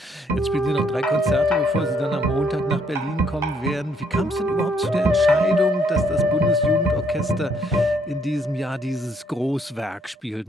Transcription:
0.30 shakuhachi G4, taiko, taiko low-mid, taiko high, high woodblock
0.55 high woodblock
0.66 taiko high, high woodblock
0.78 taiko low-mid, taiko high, high woodblock
1.03 shakuhachi D#5, taiko rim, high woodblock
1.14 taiko high, high woodblock
1.26 shakuhachi D5, taiko, taiko low-mid, taiko high, high woodblock
1.51 taiko rim, high woodblock
1.63 high woodblock
1.75 shakuhachi A#4, taiko low-mid, taiko high, high woodblock
2.02 shakuhachi A4
2.12 taiko high, high woodblock
2.23 shakuhachi G4, taiko, taiko mid, taiko high, high woodblock
2.48 high woodblock
2.59 taiko high, high woodblock
2.71 taiko mid, taiko high, high woodblock
2.95 taiko rim, high woodblock
3.07 taiko high, high woodblock
3.19 taiko, taiko mid, taiko high, high woodblock
3.42 taiko rim, high woodblock
3.66 taiko mid, taiko high, high woodblock
4.02 taiko high, high woodblock
4.13 shakuhachi G4, taiko, taiko low-mid, taiko high, high woodblock
4.21 shakuhachi D#4
4.29 shakuhachi G4
4.36 high woodblock
4.48 taiko low-mid, taiko high, high woodblock
4.59 taiko high, high woodblock
4.83 shakuhachi D#5, taiko low-mid, high woodblock
4.94 taiko high, high woodblock
5.05 taiko, taiko low-mid, taiko high, high woodblock
5.10 shakuhachi D5
5.28 taiko rim, high woodblock
5.33 shakuhachi D#5
5.40 taiko high, high woodblock
5.51 taiko high, high woodblock
5.56 shakuhachi D5
5.74 shakuhachi D#5, high woodblock
5.85 high woodblock
5.96 taiko, taiko low-mid, taiko mid, taiko high, high woodblock
6.00 shakuhachi D5
6.18 taiko low-mid, taiko mid, high woodblock
6.30 taiko high, high woodblock
6.41 taiko low-mid, taiko mid, taiko high, high woodblock
6.63 taiko low-mid, taiko mid, high woodblock
6.75 taiko high, high woodblock
6.85 taiko, taiko low-mid, taiko mid, taiko high, high woodblock
6.96 taiko low-mid, taiko mid
7.08 high woodblock
7.18 taiko low-mid, taiko mid, taiko high, high woodblock
7.29 taiko low-mid, taiko mid, taiko high, high woodblock
7.41 taiko high
7.50 taiko low-mid, taiko mid
7.62 taiko high, high woodblock
7.72 shakuhachi D5, taiko, taiko low-mid, taiko mid, taiko high, high woodblock

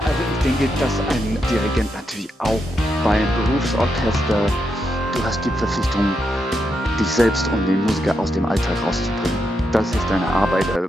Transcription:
0.06 fingered electric bass A#1, overdriven electric guitar A#2 F3 A#3, kick, open hi-hat
0.40 fingered electric bass F1, overdriven electric guitar F2 C3 F3, kick, open hi-hat
0.59 snare
0.73 fingered electric bass G1, overdriven electric guitar G2 D3 G3, open hi-hat
1.08 fingered electric bass F1, overdriven electric guitar F2 C3, snare, open hi-hat
1.42 fingered electric bass C2, overdriven electric guitar C3 G3 C4, kick, open hi-hat
1.77 kick, open hi-hat
2.11 open hi-hat
2.44 fingered electric bass F1, overdriven electric guitar F2 C3, snare, open hi-hat
2.78 fingered electric bass D#2, overdriven electric guitar D#3 A#3 D#4, kick, open hi-hat
3.12 fingered electric bass A#1, overdriven electric guitar A#2 F3 A#3, kick
3.29 kick
3.46 kick
3.65 snare
3.80 fingered electric bass F1, overdriven electric guitar F2 C3 F3, mid tom
3.98 mid tom
4.14 fingered electric bass D2, overdriven electric guitar D3 A3 D4, floor tom
4.31 floor tom
4.48 fingered electric bass F1, overdriven electric guitar F2 C3 F3, melodica F4, kick, closed hi-hat
4.68 melodica G#4
4.81 fingered electric bass F1, melodica B4
4.85 melodica C5
5.16 fingered electric bass F1, snare, closed hi-hat
5.50 fingered electric bass B1
5.83 fingered electric bass C2, overdriven electric guitar C3 G3, kick, closed hi-hat
5.88 overdriven electric guitar C4
6.18 fingered electric bass C2, melodica A#4
6.35 melodica C5
6.52 fingered electric bass D2, snare, closed hi-hat
6.71 melodica A#4
6.85 fingered electric bass D#2, overdriven electric guitar D#3 A#3 D#4, kick
7.16 fingered electric bass C2, melodica A4, closed hi-hat
7.21 melodica A#4
7.88 fingered electric bass D#2, snare, closed hi-hat
8.06 snare
8.24 fingered electric bass D#2
8.56 fingered electric bass A#1, overdriven electric guitar A#2 F3, kick, closed hi-hat
8.61 overdriven electric guitar A#3
8.75 snare
8.91 fingered electric bass G1
9.24 fingered electric bass G1, snare, closed hi-hat
9.59 fingered electric bass D#2, kick
9.92 fingered electric bass F1, overdriven electric guitar F2 C3 F3, kick, closed hi-hat
9.97 melodica F4
10.14 melodica G#4
10.26 fingered electric bass F1, melodica B4
10.30 melodica C5
10.61 fingered electric bass F1, snare, closed hi-hat

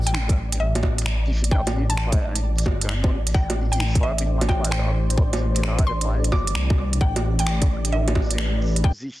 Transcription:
Already playing: detuned saw bass A1, synth texture D5
0.06 synth pluck G5, closed hi-hat
0.14 synth pluck G5, finger snap
0.29 kick, closed hi-hat
0.52 closed hi-hat
0.60 synth pluck E5
0.75 closed hi-hat, low bongo
0.83 detuned saw bass A1, kick, low bongo
0.98 closed hi-hat
1.06 finger snap
1.44 closed hi-hat
1.51 detuned saw bass A1, synth pluck G5, kick
1.67 closed hi-hat, low bongo
1.90 synth pluck A5, closed hi-hat
1.97 synth pluck A5, finger snap
2.12 kick, closed hi-hat
2.35 closed hi-hat
2.58 closed hi-hat
2.66 detuned saw bass G1, kick, low bongo
2.81 closed hi-hat
2.89 finger snap
3.04 kick, low bongo
3.11 detuned saw bass A1
3.27 closed hi-hat
3.34 detuned saw bass A1, analog synth pad E3, synth pluck G5, kick
3.50 analog synth pad A3, closed hi-hat, low bongo
3.72 synth pluck G5, closed hi-hat
3.80 synth pluck G5, finger snap
3.95 analog synth pad D4 C5, kick, closed hi-hat
4.03 synth pluck E5
4.18 closed hi-hat
4.41 closed hi-hat, low bongo
4.49 detuned saw bass A1, synth pluck G5, kick, low bongo
4.62 analog synth pad G4, closed hi-hat
4.71 synth pluck G5, finger snap
5.10 closed hi-hat
5.17 detuned saw bass A1, kick
5.33 closed hi-hat, low bongo
5.56 closed hi-hat
5.63 finger snap
5.79 kick, closed hi-hat
5.87 synth pluck C6
6.01 closed hi-hat
6.24 closed hi-hat
6.32 detuned saw bass G1, synth pluck D6, kick, low bongo
6.47 closed hi-hat
6.55 detuned saw bass C2, finger snap
6.70 kick, low bongo
6.93 closed hi-hat
7.01 detuned saw bass A1, synth pluck G5, kick
7.16 closed hi-hat, low bongo
7.39 synth pluck G5, closed hi-hat
7.47 synth pluck G5, finger snap
7.62 kick, closed hi-hat
7.85 analog synth pad B4, closed hi-hat
7.92 synth pluck E5
8.08 closed hi-hat, low bongo
8.15 detuned saw bass A1, kick, low bongo
8.31 closed hi-hat
8.38 finger snap
8.76 closed hi-hat
8.84 detuned saw bass A1, synth pluck G5, kick

